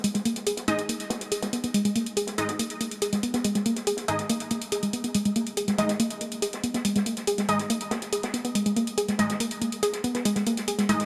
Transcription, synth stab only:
0.68 G#3 D#4 D#5
2.38 G#3 D#4 D#5
4.08 G#3 D#4 D#5
5.78 G#3 D#4 D#5
7.49 G#3 D#4 D#5
9.19 G#3 D#4 D#5
10.89 G#3 D#4 D#5

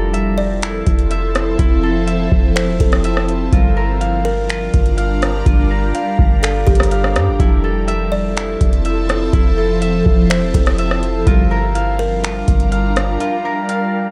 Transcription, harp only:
Already playing: E4 A4
0.13 E5
0.63 E4
1.11 E5
1.59 E4
1.83 A4
2.07 E5
2.56 E4
3.05 E5
3.52 F4
3.77 A#4
4.01 F5
4.49 F4
4.97 F5
5.46 F4
5.71 A#4
5.95 F5
6.44 F4
6.91 F5
7.40 E4
7.64 A4
7.88 E5
8.37 E4
8.85 E5
9.33 E4
9.58 A4
9.82 E5
10.30 E4
10.79 E5
11.27 F4
11.51 A#4
11.75 F5
12.23 F4
12.72 F5
13.20 F4
13.45 A#4
13.69 F5

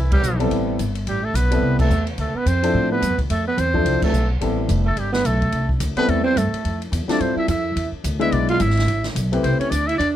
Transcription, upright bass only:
Already playing: C2
0.22 B1
0.51 A1
0.79 G1
1.07 A1
1.34 B1
1.62 C2
1.89 E2
2.18 D2
2.34 muted upright bass stroke
2.46 F2
2.74 A2
3.02 G2
3.09 F2
3.20 D2
3.30 F2
3.57 E2
3.85 C2
4.02 muted upright bass stroke
4.12 B1
4.41 A1
4.69 F1
4.96 G1
5.25 B1
5.53 C2
5.80 D2
5.96 muted upright bass stroke
6.08 E2
6.36 G2
6.52 muted upright bass stroke
6.65 F2
6.92 E2
7.08 muted upright bass stroke
7.20 G2
7.36 muted upright bass stroke
7.48 F2
7.76 E2
7.92 muted upright bass stroke
8.04 D2
8.32 B1
8.60 G#1
8.87 A1
9.15 B1
9.43 C2
9.59 muted upright bass stroke
9.71 D2
9.99 E2

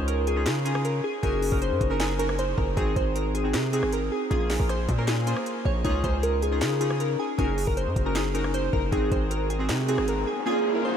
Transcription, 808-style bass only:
Already playing: C#2
0.46 C#3
1.23 F#1
1.52 F#1
1.71 F#2
1.81 F#1
2.58 F#1
2.77 G#1
2.96 G#1
3.54 C3
3.83 G#1
4.31 A#1
4.60 A#1
4.89 A#2
5.65 A#1
5.85 C#2
6.04 C#2
6.62 C#3
7.39 F#1
7.68 F#1
7.87 F#2
7.96 F#1
8.73 F#1
8.92 G#1
9.12 G#1
9.69 C3
9.98 G#1

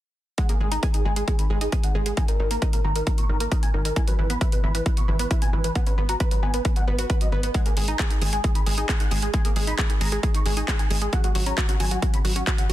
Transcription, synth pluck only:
0.38 G#3
0.49 A#3
0.61 G#3
0.72 D#4
0.83 G#4
0.94 D#3
1.05 G#3
1.16 G#3
1.28 G#3
1.39 D#3
1.50 G#3
1.61 D#4
1.72 G#4
1.84 D#3
1.95 G#3
2.06 G#3
2.17 D#3
2.28 D#3
2.40 D#3
2.51 A#3
2.62 D#4
2.73 A#2
2.84 D#3
2.96 D#3
3.07 D#3
3.18 A#2
3.29 D#3
3.40 A#3
3.52 D#4
3.63 A#2
3.74 D#3
3.85 D#3
3.96 E3
4.07 F#3
4.19 E3
4.30 B3
4.41 E4
4.52 B2
4.63 E3
4.75 E3
4.86 E3
4.97 B2
5.08 E3
5.19 B3
5.31 E4
5.42 B2
5.53 E3
5.64 E3
5.75 B3
5.87 C#4
5.98 B3
6.09 F#4
6.20 B4
6.31 F#3
6.43 B3
6.54 B3
6.65 B3
6.76 F#3
6.87 B3
6.99 F#4
7.10 B4
7.21 F#3
7.32 B3
7.43 B3
7.55 G#3
7.66 A#3
7.77 G#3
7.88 D#4
7.99 G#4
8.11 D#3
8.22 G#3
8.33 G#3
8.44 G#3
8.55 D#3
8.66 G#3
8.78 D#4
8.89 G#4
9.00 D#3
9.11 G#3
9.22 G#3
9.34 G#3
9.45 A#3
9.56 G#3
9.67 D#4
9.78 G#4
9.90 D#3
10.01 G#3
10.12 G#3
10.23 G#3
10.34 D#3
10.46 G#3
10.57 D#4
10.68 G#4
10.79 D#3
10.90 G#3
11.02 G#3
11.13 F#3
11.24 G#3
11.35 F#3
11.46 C#4
11.58 F#4
11.69 C#3
11.80 F#3
11.91 F#3
12.02 F#3
12.13 C#3
12.25 F#3
12.36 C#4
12.47 F#4
12.58 C#3
12.69 F#3

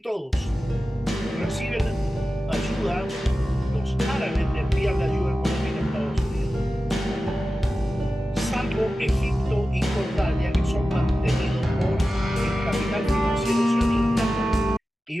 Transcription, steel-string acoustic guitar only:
0.33 G2
0.70 A#3
1.06 G3
1.43 D4
1.79 G4
2.16 D4
2.52 A#3
2.89 G3
3.25 C3
3.62 C4
3.99 G3
4.35 D#4
4.72 G4
5.08 D#4
5.44 C4
5.81 G3
6.17 G2
6.54 A#3
6.90 G3
7.27 D4
7.63 G4
8.00 D4
8.36 A#3
8.72 G3
9.09 C3
9.45 C4
9.82 G3
10.18 D#4
10.54 G4
10.91 D#4
11.27 C4
11.63 G3
11.99 G2
12.36 A#3
12.72 D4
13.08 G4
13.80 G3
14.53 G4

